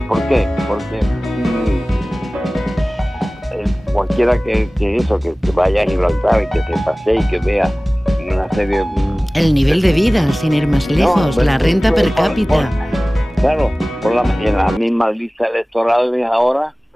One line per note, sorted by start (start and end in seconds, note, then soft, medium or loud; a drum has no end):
0.00 0.10 G#2 medium
0.00 0.14 F#3 medium
0.00 0.13 B3 medium
0.00 1.00 G#4 medium
0.13 0.41 C#2 loud
0.13 1.00 E3 medium
0.13 0.78 G#3 medium
0.13 1.00 C#4 medium
0.13 0.55 C#4 medium
0.13 0.84 C#4 medium
0.13 0.78 E4 medium
0.13 0.84 E4 medium
0.13 0.84 G#4 medium
0.13 0.78 C#5 medium
0.13 0.85 E5 loud
0.13 snare loud
0.13 closed hi-hat medium
0.36 kick medium
0.36 closed hi-hat medium
0.46 0.56 D#2 medium
0.57 0.67 C#2 medium
0.57 0.71 C#4 medium
0.57 0.72 E4 medium
0.57 0.72 G#4 medium
0.57 0.72 C#5 medium
0.57 0.73 E5 medium
0.57 snare loud
0.57 closed hi-hat medium
0.70 snare soft
0.79 0.88 G#1 medium
0.79 0.93 B3 medium
0.79 closed hi-hat medium
0.90 1.00 A#1 loud
1.01 1.39 B1 loud
1.01 2.75 D#3 medium
1.01 2.52 F#3 medium
1.01 1.14 B3 medium
1.01 2.75 B3 medium
1.01 1.14 D#4 medium
1.01 2.52 D#4 medium
1.01 1.14 F#4 medium
1.01 2.76 F#4 medium
1.01 2.52 B4 loud
1.01 1.14 D#5 medium
1.01 kick loud
1.01 snare loud
1.01 closed hi-hat medium
1.22 1.74 B3 medium
1.22 1.74 D#4 medium
1.22 1.37 D#4 medium
1.22 1.75 F#4 medium
1.22 1.75 D#5 medium
1.22 closed hi-hat medium
1.44 1.63 F#1 medium
1.44 1.60 D#4 medium
1.44 1.58 F#4 medium
1.44 1.60 F#4 medium
1.44 1.60 B4 medium
1.44 1.60 D#5 loud
1.44 snare loud
1.44 closed hi-hat loud
1.66 1.86 B2 medium
1.66 1.81 D#4 medium
1.66 kick loud
1.66 closed hi-hat medium
1.89 2.08 F#2 loud
1.89 2.31 B3 medium
1.89 kick medium
1.89 snare medium
2.01 snare medium
2.11 2.30 B1 medium
2.11 2.31 G#5 medium
2.11 snare medium
2.22 snare medium
2.33 2.52 D#2 medium
2.33 2.48 D#4 medium
2.33 2.48 F#4 medium
2.33 2.48 B4 medium
2.33 2.57 C#5 medium
2.33 2.49 D#5 medium
2.33 2.53 F#5 medium
2.44 snare medium
2.54 2.65 A#1 medium
2.54 2.69 D#4 medium
2.54 2.76 B4 medium
2.54 2.75 D#5 medium
2.54 snare medium
2.66 snare loud
2.77 3.06 B1 medium
2.77 3.00 D#5 loud
2.77 kick loud
2.77 snare medium
2.77 crash medium
2.99 3.16 F#5 medium
2.99 kick medium
2.99 closed hi-hat medium
3.10 3.20 D#2 medium
3.14 3.21 G#5 medium
3.21 3.44 F#5 medium
3.21 snare loud
3.21 closed hi-hat medium
3.33 muted upright bass stroke soft
3.42 3.62 B1 medium
3.42 3.89 D#5 medium
3.42 closed hi-hat medium
3.66 3.94 A#1 medium
3.66 kick medium
3.66 snare loud
3.66 closed hi-hat medium
3.87 4.08 C#5 medium
3.87 kick medium
3.87 closed hi-hat medium
3.99 4.08 G#1 medium
4.10 4.29 A#1 medium
4.10 4.33 C#5 medium
4.10 snare loud
4.10 closed hi-hat medium
4.22 snare soft
4.31 4.51 A#1 medium
4.31 4.73 B4 medium
4.31 kick medium
4.31 closed hi-hat medium
4.54 4.83 B1 medium
4.54 kick medium
4.54 snare loud
4.54 closed hi-hat medium
4.76 kick medium
4.76 closed hi-hat medium
4.87 4.97 D#2 medium
4.98 5.27 C#2 medium
4.98 snare loud
4.98 closed hi-hat loud
5.21 closed hi-hat medium
5.32 5.42 B1 medium
5.43 5.71 E1 medium
5.43 kick medium
5.43 snare loud
5.43 closed hi-hat medium
5.65 kick medium
5.65 closed hi-hat medium
5.76 5.85 E1 medium
5.87 6.06 G#1 medium
5.87 6.07 C#5 medium
5.87 snare medium
5.87 closed hi-hat medium
5.99 snare soft
6.08 6.28 A#1 medium
6.08 6.31 B4 medium
6.08 kick medium
6.08 closed hi-hat medium
6.29 6.60 B1 loud
6.29 6.53 D#5 loud
6.29 kick loud
6.29 snare medium
6.29 closed hi-hat medium
6.51 6.75 F#5 loud
6.51 kick medium
6.51 closed hi-hat medium
6.66 6.78 D#2 medium
6.72 7.05 B1 loud
6.72 7.20 G#5 medium
6.72 snare loud
6.72 closed hi-hat medium
6.97 closed hi-hat medium
7.09 7.19 B1 medium
7.17 7.48 A#1 loud
7.17 7.59 F#5 medium
7.17 kick medium
7.17 snare loud
7.17 closed hi-hat medium
7.42 kick medium
7.42 closed hi-hat medium
7.54 7.63 C#2 medium
7.61 8.04 C#5 medium
7.61 snare loud
7.61 closed hi-hat medium
7.65 7.84 A#1 medium
7.86 8.05 A#1 medium
7.86 kick medium
7.86 closed hi-hat medium
8.06 8.37 B1 loud
8.06 8.30 C#5 medium
8.06 kick loud
8.06 snare loud
8.06 closed hi-hat medium
8.28 8.52 D#5 medium
8.28 kick medium
8.28 closed hi-hat medium
8.42 8.51 A#1 medium
8.50 8.81 G#1 medium
8.50 8.74 F#5 medium
8.50 snare loud
8.50 closed hi-hat medium
8.73 9.36 G#5 loud
8.73 closed hi-hat medium
8.86 8.95 F#1 medium
8.97 9.25 E1 loud
8.97 kick medium
8.97 snare loud
8.97 closed hi-hat medium
9.18 kick medium
9.18 closed hi-hat medium
9.30 9.39 G#1 medium
9.40 9.60 G#1 medium
9.40 snare loud
9.40 closed hi-hat medium
9.62 9.82 A#1 medium
9.62 kick medium
9.62 closed hi-hat medium
9.84 10.13 B1 loud
9.84 10.73 D#3 medium
9.84 10.73 B3 medium
9.84 10.24 B3 medium
9.84 10.24 D#4 medium
9.84 12.47 F#4 medium
9.84 10.24 F#4 medium
9.84 9.91 C#5 medium
9.84 kick loud
9.84 snare loud
9.84 closed hi-hat medium
9.92 10.27 D#5 medium
10.07 10.20 D#4 medium
10.07 kick medium
10.07 closed hi-hat medium
10.19 10.31 D#2 medium
10.28 10.58 B1 medium
10.28 10.43 D#4 medium
10.28 10.42 F#4 medium
10.28 10.43 F#4 medium
10.28 10.44 B4 medium
10.28 10.44 D#5 medium
10.28 snare loud
10.28 closed hi-hat medium
10.50 10.70 B3 medium
10.50 10.64 D#4 medium
10.50 10.70 D#4 medium
10.50 10.71 F#4 medium
10.50 10.71 D#5 medium
10.50 closed hi-hat medium
10.63 10.72 B1 medium
10.72 11.01 A#1 medium
10.72 11.61 C#3 medium
10.72 10.82 A#3 medium
10.72 11.60 A#3 medium
10.72 10.82 C#4 medium
10.72 11.15 C#4 medium
10.72 10.82 F#4 medium
10.72 10.82 C#5 loud
10.72 kick medium
10.72 snare loud
10.72 closed hi-hat medium
10.84 11.29 A#3 medium
10.84 11.29 C#4 medium
10.84 11.30 F#4 medium
10.84 11.30 C#5 medium
10.95 kick medium
10.95 closed hi-hat medium
11.06 11.16 C#2 medium
11.16 11.36 A#1 medium
11.16 11.31 C#4 medium
11.16 11.30 C#4 medium
11.16 11.32 F#4 medium
11.16 11.32 A#4 medium
11.16 11.32 C#5 medium
11.16 snare loud
11.16 closed hi-hat medium
11.38 11.58 A#1 medium
11.38 11.52 A#3 medium
11.38 kick medium
11.38 closed hi-hat medium
11.60 11.89 B1 medium
11.60 12.48 D#3 medium
11.60 11.99 F#3 medium
11.60 14.22 B3 medium
11.60 12.00 B3 medium
11.60 12.00 D#4 medium
11.60 12.00 B4 medium
11.60 kick loud
11.60 snare loud
11.60 closed hi-hat medium
11.82 11.96 D#4 medium
11.82 kick medium
11.82 closed hi-hat medium
11.95 12.04 A#1 medium
12.04 12.19 D#4 medium
12.04 12.20 F#4 medium
12.04 12.19 F#4 medium
12.04 12.20 B4 medium
12.04 12.20 D#5 medium
12.04 snare loud
12.04 closed hi-hat loud
12.27 12.46 F#3 medium
12.27 12.47 B3 medium
12.27 12.41 D#4 medium
12.27 12.47 D#4 medium
12.27 12.47 B4 medium
12.27 closed hi-hat medium
12.38 12.48 F#1 medium
12.48 12.77 E1 loud
12.48 13.36 E3 medium
12.48 12.58 G#3 medium
12.48 12.91 B3 medium
12.48 12.58 B3 medium
12.48 12.59 E4 medium
12.48 13.36 G#4 medium
12.48 12.59 B4 medium
12.48 kick medium
12.48 snare medium
12.48 closed hi-hat medium
12.60 13.05 G#3 medium
12.60 13.05 B3 medium
12.60 13.05 E4 medium
12.60 13.05 B4 medium
12.71 kick medium
12.71 closed hi-hat medium
12.83 12.92 G#1 medium
12.92 13.12 G#1 medium
12.92 13.07 E4 medium
12.92 13.08 G#4 medium
12.92 13.08 B4 medium
12.92 13.14 C#5 medium
12.92 13.08 E5 medium
12.92 snare loud
12.92 closed hi-hat medium
13.06 snare soft
13.15 13.34 A#1 medium
13.15 13.29 D#4 medium
13.15 13.20 B4 medium
13.15 kick medium
13.15 closed hi-hat medium
13.37 13.65 B1 medium
13.37 14.24 D#3 medium
13.37 13.75 F#3 medium
13.37 13.76 B3 medium
13.37 13.76 D#4 medium
13.37 14.77 F#4 medium
13.37 13.76 B4 medium
13.37 14.28 D#5 loud
13.37 kick loud
13.37 snare loud
13.37 closed hi-hat medium
13.59 13.73 D#4 medium
13.59 kick medium
13.59 closed hi-hat medium
13.70 13.79 D#2 medium
13.80 14.09 B1 medium
13.80 13.95 D#4 medium
13.80 13.95 F#4 medium
13.80 13.96 B4 medium
13.80 13.96 D#5 medium
13.80 snare loud
13.80 closed hi-hat medium
14.02 14.22 F#3 medium
14.02 14.22 B3 medium
14.02 14.16 D#4 medium
14.02 14.22 D#4 medium
14.02 14.22 B4 loud
14.02 closed hi-hat medium
14.14 14.23 B1 medium
14.24 14.53 A#1 loud
14.24 14.77 C#3 medium
14.24 14.33 F#3 medium
14.24 14.34 A#3 medium
14.24 14.66 C#4 medium
14.24 14.77 C#4 medium
14.24 14.34 C#4 medium
14.24 14.35 A#4 medium
14.24 14.58 F#5 medium
14.24 kick medium
14.24 snare medium
14.24 closed hi-hat medium
14.34 14.77 F#3 medium
14.34 14.77 A#3 medium
14.34 14.77 C#4 medium
14.34 14.41 G#4 medium
14.42 14.77 A#4 medium
14.46 kick medium
14.46 closed hi-hat medium
14.57 14.67 C#2 medium
14.57 14.77 B4 medium
14.67 14.77 A#1 medium
14.67 14.77 C#4 medium
14.67 14.77 F#4 medium
14.67 14.77 A#4 medium
14.67 14.77 C#5 medium
14.67 snare loud
14.67 closed hi-hat medium